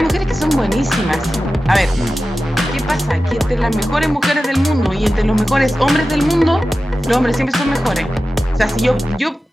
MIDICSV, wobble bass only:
0, 0, Header, 1, 2, 480
1, 0, Start_track
1, 0, Tempo, 413793
1, 114, Time_signature, 4, 2, 24, 8
1, 10663, End_track
2, 0, Start_track
2, 0, Title_t, "Wobble bass"
2, 0, Program_c, 0, 39
2, 2, Note_on_c, 0, 29, 97
2, 461, Note_off_c, 0, 29, 0
2, 482, Note_on_c, 0, 29, 101
2, 941, Note_off_c, 0, 29, 0
2, 962, Note_on_c, 0, 29, 97
2, 1181, Note_off_c, 0, 29, 0
2, 1202, Note_on_c, 0, 36, 96
2, 1421, Note_off_c, 0, 36, 0
2, 1442, Note_on_c, 0, 32, 102
2, 1661, Note_off_c, 0, 32, 0
2, 1682, Note_on_c, 0, 29, 96
2, 1901, Note_off_c, 0, 29, 0
2, 1922, Note_on_c, 0, 29, 100
2, 2016, Note_off_c, 0, 29, 0
2, 2034, Note_on_c, 0, 29, 100
2, 2256, Note_off_c, 0, 29, 0
2, 2273, Note_on_c, 0, 27, 100
2, 2976, Note_off_c, 0, 27, 0
2, 2993, Note_on_c, 0, 29, 101
2, 3216, Note_off_c, 0, 29, 0
2, 3233, Note_on_c, 0, 31, 102
2, 3581, Note_off_c, 0, 31, 0
2, 3601, Note_on_c, 0, 41, 96
2, 3821, Note_off_c, 0, 41, 0
2, 3842, Note_on_c, 0, 31, 101
2, 4301, Note_off_c, 0, 31, 0
2, 4322, Note_on_c, 0, 29, 103
2, 4781, Note_off_c, 0, 29, 0
2, 5282, Note_on_c, 0, 41, 100
2, 5616, Note_off_c, 0, 41, 0
2, 5634, Note_on_c, 0, 31, 104
2, 5856, Note_off_c, 0, 31, 0
2, 5874, Note_on_c, 0, 29, 96
2, 6096, Note_off_c, 0, 29, 0
2, 6114, Note_on_c, 0, 27, 100
2, 6816, Note_off_c, 0, 27, 0
2, 6834, Note_on_c, 0, 29, 100
2, 7056, Note_off_c, 0, 29, 0
2, 7074, Note_on_c, 0, 31, 103
2, 7421, Note_off_c, 0, 31, 0
2, 7442, Note_on_c, 0, 41, 100
2, 7661, Note_off_c, 0, 41, 0
2, 7682, Note_on_c, 0, 31, 98
2, 8141, Note_off_c, 0, 31, 0
2, 8162, Note_on_c, 0, 29, 99
2, 8621, Note_off_c, 0, 29, 0
2, 8882, Note_on_c, 0, 29, 98
2, 9341, Note_off_c, 0, 29, 0
2, 9362, Note_on_c, 0, 29, 96
2, 9696, Note_off_c, 0, 29, 0
2, 9714, Note_on_c, 0, 29, 102
2, 9936, Note_off_c, 0, 29, 0
2, 9954, Note_on_c, 0, 27, 98
2, 10656, Note_off_c, 0, 27, 0
2, 10663, End_track
0, 0, End_of_file